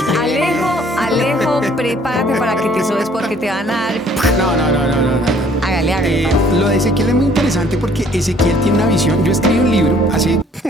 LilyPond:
<<
  \new Staff \with { instrumentName = "Tonewheel organ" } { \time 6/8 \key bes \major \tempo 4. = 58 << { <ees, bes'>4. c''4.~ | c''2. | c''4. g'8 a'4 | b'2~ b'8 r8 |
a'4. c''4 r8 | } \\ { <g c' ees'>4. <bes e' des''>4. | <a c' f'>2. | <f' a'>4. r8 <c' d'>4 | <d' f'>2~ <d' f'>8 r8 |
c'4. a'4. | } >> }
  \new Staff \with { instrumentName = "Tonewheel organ" } { \time 6/8 \key bes \major r2. | r2. | <bes c' d'>4. <c' d' a'>8 r4 | <aes b>4. <aes b f'>8 r4 |
<g bes d' e'>4. <g a ees'>4. | }
  \new Staff \with { instrumentName = "Grand piano" } { \time 6/8 \key bes \major <c' ees' g' a' bes'>4. <des c' ees' e' bes'>4. | <a c' f' a'>2. | <bes c' d' f' a'>2. | <aes b d' f' g'>2. |
<bes c' d' e' a'>4. <a c' ees' f' a'>4. | }
  \new Staff \with { instrumentName = "Grand piano" } { \clef bass \time 6/8 \key bes \major <ees, ees>4. <c, c>4. | <f,, f,>2. | bes,4. r4. | g,4. r4. |
g,4. r4. | }
  \new Staff \with { instrumentName = "Tenor saxophone" } { \time 6/8 \key bes \major r8 f'4 c'4 r8 | a2 r4 | r2. | r2. |
r2. | }
  \new Staff \with { instrumentName = "French horn section" } { \time 6/8 \key bes \major <ees, g bes c' ees'>4. <c' e'>4. | <f a f'>2. | r2. | r2. |
r2. | }
  \new Staff \with { instrumentName = "Fingered electric bass" } { \clef bass \time 6/8 \key bes \major r2. | r2. | bes,,4. c,4 ges,,8 | g,,4. aes,,4 ges,,8 |
g,,4. f,,4 e,,8 | }
  \new DrumStaff \with { instrumentName = "Drums" } \drummode { \time 6/8 r4. r4. | r4. sn8. sn16 sn16 sn16 | <cymc bd cymr>8 cymr8 cymr8 <cymr sn>8 cymr8 cymr8 | <bd cymr>8 cymr8 cymr8 <cymr sn>8 cymr8 cymr8 |
<bd cymr>8 cymr8 cymr8 <cymr sn>8 cymr8 cymr8 | }
>>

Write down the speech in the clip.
Alejo, Alejo, prepárate para que te sobes porque te van a dar... No, no, no, no, no, no, no. Hágale, hágale, Eh, paz. lo de Ezequiel es muy interesante porque Ezequiel tiene una visión. Yo escribí un libro hace,